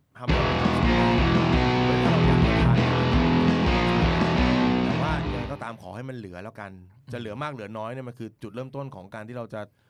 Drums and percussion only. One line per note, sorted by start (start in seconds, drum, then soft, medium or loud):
0.30 kick loud
0.30 crash medium
0.57 snare soft
0.65 snare loud
0.65 crash medium
0.83 kick loud
0.83 crash loud
1.01 crash medium
1.18 kick medium
1.35 snare loud
1.35 crash medium
1.52 kick loud
1.52 crash loud
1.72 crash medium
2.05 snare loud
2.05 crash medium
2.24 kick medium
2.42 kick loud
2.42 crash medium
2.60 kick medium
2.78 snare loud
2.78 crash medium
3.13 kick loud
3.13 crash medium
3.48 snare loud
3.48 crash medium
3.66 kick loud
3.66 crash loud
3.84 crash medium
4.02 kick medium
4.21 snare loud
4.21 crash medium
4.38 kick loud
4.38 crash loud
4.56 crash medium
4.83 snare soft
4.91 snare loud
4.91 crash medium
5.09 kick medium
5.26 kick loud
5.26 crash medium
5.44 kick medium
5.62 snare loud
5.62 crash medium
5.79 snare medium